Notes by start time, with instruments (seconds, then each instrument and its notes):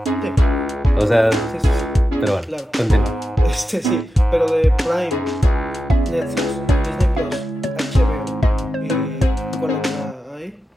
0.05 bass clarinet F#2, synth stab C4 D#4 G#4, closed hi-hat
0.37 bass clarinet C#2, synth stab C#4 E4 G#4, kick, closed hi-hat
0.69 closed hi-hat
0.84 bass clarinet E2, synth stab C#4 E4 G#4, kick
1.01 closed hi-hat
1.32 bass clarinet C#2, synth stab C#4 E4 G#4, finger snap, snare, closed hi-hat
1.63 bass clarinet C#2, synth stab C#4 E4 G#4, kick, closed hi-hat
1.79 closed hi-hat
1.95 kick, closed hi-hat
2.11 bass clarinet E2, synth stab C#4 E4 G#4
2.27 cross-stick, snare, closed hi-hat
2.58 closed hi-hat
2.74 finger snap, snare
2.90 bass clarinet G#2, synth stab B3 D#4 G#4, kick, closed hi-hat
3.06 closed hi-hat
3.22 closed hi-hat
3.37 bass clarinet G#2, synth stab B3 D#4 G#4, kick
3.53 cross-stick, closed hi-hat
3.69 closed hi-hat
3.84 bass clarinet A2, synth stab B3 D#4 G#4, closed hi-hat
4.16 bass clarinet G#2, kick, closed hi-hat
4.48 closed hi-hat
4.64 bass clarinet G#2, kick
4.79 finger snap, cross-stick, snare, closed hi-hat
5.11 bass clarinet F#2, synth stab B3 D#4 G#4, closed hi-hat
5.27 snare
5.42 bass clarinet C#2, analog synth pad C#3 G#3 E4, synth stab C#4 E4 G#4, kick, closed hi-hat, high bongo
5.75 closed hi-hat
5.90 bass clarinet E2, synth stab C#4 E4 G#4, synth pluck E5, kick, high bongo
6.06 closed hi-hat
6.22 synth pluck C#5
6.37 bass clarinet C#2, synth stab C#4 E4 G#4, synth pluck B4, finger snap, snare, closed hi-hat, high bongo
6.69 bass clarinet C#2, synth stab C#4 E4 G#4, synth pluck C#5, kick, closed hi-hat, high bongo
6.85 closed hi-hat
7.00 kick, closed hi-hat, high bongo
7.16 bass clarinet E2, synth stab C#4 E4 G#4, synth pluck E5
7.32 synth pluck C#5, cross-stick, snare, closed hi-hat
7.63 synth pluck C#5, closed hi-hat, low bongo
7.79 finger snap, snare
7.95 bass clarinet G#2, analog synth pad D#3 C4, synth stab C4 D#4 G#4, kick, closed hi-hat, high bongo
8.27 closed hi-hat
8.42 bass clarinet G#2, synth stab C4 D#4 G#4, synth pluck D#5, kick, high bongo
8.58 closed hi-hat
8.74 synth pluck C5
8.90 bass clarinet A2, synth stab C4 D#4 G#4, synth pluck B4, closed hi-hat, high bongo
9.21 bass clarinet G#2, synth stab C4 D#4 G#4, synth pluck C5, kick, closed hi-hat, high bongo
9.37 closed hi-hat
9.53 closed hi-hat, high bongo
9.69 bass clarinet G#2, synth stab C4 D#4 G#4, synth pluck C5
9.84 finger snap, cross-stick, snare, closed hi-hat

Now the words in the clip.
Sí, O sea, sí, sí. sí. pero bueno, Claro. continúa. Este sí, pero de Prime, Netflix, Disney Plus, HBO, eh, ¿cuál otra hay?